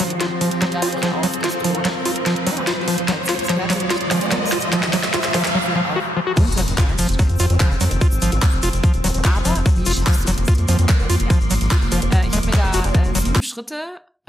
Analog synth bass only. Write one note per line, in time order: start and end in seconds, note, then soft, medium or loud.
6.47 6.54 F1 medium
6.58 6.64 F1 loud
6.68 6.75 F1 medium
6.88 6.95 F1 medium
6.99 7.06 F1 loud
7.09 7.16 F1 loud
7.29 7.36 F2 medium
7.40 7.47 F2 loud
7.50 7.57 F2 medium
7.71 7.77 F1 medium
7.81 7.88 F2 loud
7.91 7.98 F1 medium
8.12 8.19 G#1 medium
8.22 8.29 G#1 loud
8.32 8.39 G#1 medium
8.53 8.60 F1 medium
8.63 8.70 F1 loud
8.73 8.80 F1 medium
8.94 9.01 D#1 medium
9.04 9.11 D#1 loud
9.14 9.21 D#1 loud
9.35 9.42 F1 medium
9.45 9.52 F1 loud
9.55 9.62 F1 medium
9.76 9.83 F1 medium
9.86 9.93 F1 loud
9.97 10.03 F1 loud
10.17 10.24 F1 medium
10.27 10.34 F1 loud
10.38 10.45 F1 medium
10.58 10.65 F2 medium
10.68 10.75 F2 loud
10.79 10.86 F2 loud
10.99 11.06 F1 medium
11.10 11.17 F2 loud
11.20 11.27 F1 loud
11.40 11.47 G#1 loud
11.51 11.58 G#1 loud
11.61 11.68 G#1 medium
11.81 11.88 F1 medium
11.92 11.99 F1 loud
12.02 12.09 F1 medium
12.23 12.30 D#1 medium
12.33 12.40 D#1 loud
12.43 12.50 D#1 medium
12.64 12.71 F1 medium
12.74 12.81 F1 loud
12.84 12.91 F1 medium
13.05 13.12 F1 medium
13.15 13.22 F1 loud
13.25 13.32 F1 medium